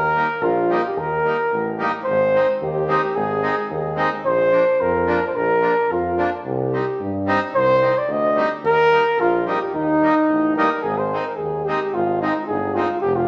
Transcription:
Already playing: D#2 A#4
0.15 G3 A#3 D#4
0.41 A#1 F4
0.69 G3 A#3 D#4
0.86 G4
0.96 D#2 A#4
1.24 G3 A#3 D#4
1.51 A1
1.78 G3 A#3 D#4
2.04 G#1 C5
2.34 G#3 C4 D#4
2.61 D#2 G4
2.87 G#3 C4 D#4
3.15 G#1 G#4
3.42 G#3 C4 D#4
3.71 D#2 G#4
3.95 G#3 C4 D#4
4.25 A#1 C5
4.51 F3 A#3 D4
4.81 F2 A#4
5.06 F3 A#3 D4
5.28 C5
5.35 A#1 A#4
5.61 F3 A#3 D4
5.89 F2 F4
6.17 F3 A#3 D4
6.44 C2 G4
6.72 G3 C4 D#4
7.00 G2
7.26 G3 C4 D#4
7.54 C2 C5
7.82 G3 C4 D#4
7.98 D5
8.08 D2 D#5
8.35 G3 C4 D#4
8.63 D#2 A#4
8.91 G3 A#3 D#4
9.18 A#1 F4
9.46 G3 A#3 D#4 G4
9.74 D#2 D#4
10.02 G3 A#3 D#4
10.28 A1
10.56 G3 A#3 D#4 A#4
10.83 G#1 G#4
10.98 C5
11.13 G#3 C4 D#4
11.25 A#4
11.36 D#2 G#4
11.65 G#3 C4 D#4 G4
11.93 G#1 F4
12.21 G#3 C4 D#4
12.47 G1 G#4
12.74 G#3 C4 D#4 F4
13.01 F1 G4
13.16 F4

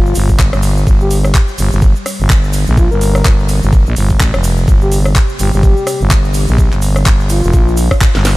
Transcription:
Already playing: G1 G3 A#3 F4
0.06 shaker
0.15 G1, open hi-hat, ride, shaker
0.29 kick, shaker
0.39 kick, clap, shaker
0.53 G1, cross-stick, shaker
0.62 open hi-hat, ride, shaker
0.77 shaker
0.87 G1 C4, kick, shaker
1.01 G4, shaker
1.11 open hi-hat, ride, shaker
1.24 cross-stick, shaker
1.35 kick, clap, shaker
1.48 shaker
1.58 G1, open hi-hat, ride, shaker
1.72 G1, shaker
1.82 kick, shaker
1.96 shaker
2.06 cross-stick, open hi-hat, ride, shaker
2.20 G1, shaker
2.30 kick, clap, shaker
2.44 shaker
2.53 open hi-hat, ride, shaker
2.67 A#1, shaker
2.77 F4, kick, shaker
2.91 G1 A#4, shaker
3.01 open hi-hat, ride, shaker
3.15 cross-stick, shaker
3.25 G1, kick, clap, shaker
3.39 shaker
3.48 open hi-hat, ride, shaker
3.63 G1, shaker
3.73 kick, shaker
3.86 A#1, shaker
3.96 G1, open hi-hat, ride, shaker
4.10 kick, shaker
4.20 A1, kick, clap, shaker
4.34 F1, cross-stick, shaker
4.44 open hi-hat, ride, shaker
4.57 shaker
4.68 G1, kick, shaker
4.82 G4, shaker
4.92 open hi-hat, ride, shaker
5.05 cross-stick, shaker
5.15 kick, clap, shaker
5.29 shaker
5.39 G1 G4, open hi-hat, ride, shaker
5.53 G1 G4, shaker
5.63 G4, kick, shaker
5.77 shaker
5.87 cross-stick, open hi-hat, ride, shaker
6.01 G1, shaker
6.11 kick, clap, shaker
6.25 shaker
6.34 open hi-hat, ride, shaker
6.48 A#1, shaker
6.58 kick, shaker
6.72 G1, clap, shaker
6.82 open hi-hat, ride, shaker
6.96 cross-stick, shaker
7.05 G1, kick, clap, shaker
7.20 shaker
7.29 F4, open hi-hat, ride, shaker
7.44 F1, shaker
7.53 A#1, kick, shaker
7.68 shaker
7.77 open hi-hat, ride, shaker
7.91 kick, cross-stick, shaker
8.01 kick, clap, shaker
8.15 G1, snare, shaker
8.25 snare, open hi-hat, ride, shaker

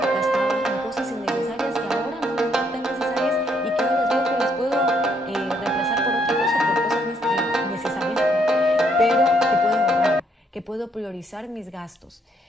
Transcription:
0.02 C3 G3 C5
0.34 C3 G3
0.50 C3 G3
0.65 C3 G3
0.97 C3 G3
1.28 D#3 A#3
1.59 D#3 A#3
1.75 D#3 A#3
1.90 D#3 A#3
2.22 D#3 A#3
2.38 D#3 A#3
2.53 F3 C4
2.84 F3 C4
3.01 F3 C4
3.16 F3 C4 D#5
3.47 F3 C4 D#5
3.79 F3 C4 F5
4.10 F3 C4
4.25 F3 C4
4.40 F3 C4
4.72 F3 C4 F5
4.88 F3 C4
5.04 C3 G3
5.35 C3 G3
5.50 C3 G3
5.66 C3 G3 G#5
5.97 C3 G3
6.29 D#3 A#3 A#5
6.60 D#3 A#3
6.76 D#3 A#3
6.91 D#3 A#3
7.22 D#3 A#3 A#5
7.38 D#3 A#3
7.54 F3 C4
7.85 F3 C4
8.01 F3 C4
8.16 F3 C4 D#5
8.48 F3 C4
8.79 F3 C4 F5
9.10 F3 C4 F5
9.26 F3 C4
9.41 F3 C4
9.72 F3 C4
9.88 F3 C4
10.03 C3 G3 D#5

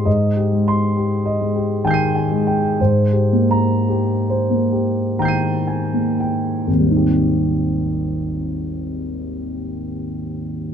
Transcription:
0.05 G#2 D#5
0.37 G4
0.52 G#3
0.68 C6
0.97 G4
1.26 D#5
1.41 G#3
1.56 G4
1.84 D#3 G5 G#5 G6
1.91 C7 D#7
2.15 G#5
2.32 G#3
2.47 G5
2.80 G#2 C5
3.13 G4
3.33 A#3
3.51 A#5
3.89 G4
4.30 C5
4.50 A#3
4.73 G4
5.19 D#3 G5 A#5 G6
5.25 C7 D#7
5.67 G#5
5.93 A#3
6.20 G5
6.67 G#1
6.73 D#2
6.79 G3
6.85 C4
6.91 D#4
6.97 G4

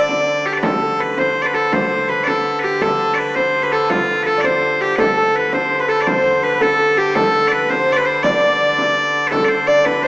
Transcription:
Already playing: D3 A4 C5 D5
0.00 D5
0.09 frame drum
0.46 G4
0.53 D5
0.57 B4
0.63 D3 A4, frame drum
0.82 A4
0.99 B4
1.18 C5, frame drum
1.36 frame drum
1.42 B4 D5
1.54 A4
1.72 C5, frame drum
2.09 B4
2.24 D5, frame drum
2.28 A4
2.46 frame drum
2.60 B4
2.64 G4
2.81 A4, frame drum
3.14 B4 D5
3.35 C5, frame drum
3.54 frame drum
3.63 B4
3.72 A4
3.90 F4, frame drum
4.23 A4 B4
4.38 D5
4.44 C5, frame drum
4.81 G4, frame drum
4.96 D3 A4 B4, frame drum
5.17 A4
5.35 B4
5.52 C5, frame drum
5.71 frame drum
5.80 B4
5.88 A4
6.01 D5
6.07 C5, frame drum
6.42 B4
6.61 A4, frame drum
6.78 A4, frame drum
6.98 G4
7.15 A4, frame drum
7.34 A4
7.48 B4 D5
7.53 B4
7.69 C5, frame drum
7.89 D5, frame drum
7.96 B4
8.05 C5
8.23 D5, frame drum
8.78 frame drum
9.27 A4 B4
9.31 D3 A4, frame drum
9.45 C5 D5
9.67 D5
9.85 B4, frame drum
10.03 C5

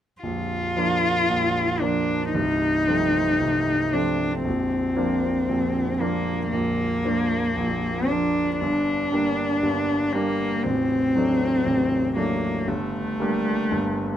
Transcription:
0.22 A#0 A#1 F4
0.77 F3 A#3 D4
1.29 A#0 A#1
1.81 F3 A#3 D4
2.34 C1 C2 D#4
2.87 F3 A3 C4
3.41 C1 C2
3.93 F3 A3 C4 D4
4.45 A#0 A#1 C4
4.96 F3 A#3 D4
5.49 A#0 A#1
6.00 F3 A#3 D4
6.50 A#0 A#1 A#3
7.05 F3 A#3 D4
7.56 A#0 A#1
8.08 F3 A#3 D4
8.60 G1 G2 D4
9.12 G3 A#3 D4
9.63 G1 G2
10.12 G3 A#3 D4
10.63 A0 A1 C4
11.15 F#3 A3 D4
11.66 A0 A1
12.16 F#3 A3 A#3 D4
12.67 G1 G2 A3
13.20 G3 A#3 D4
13.71 G1 G2

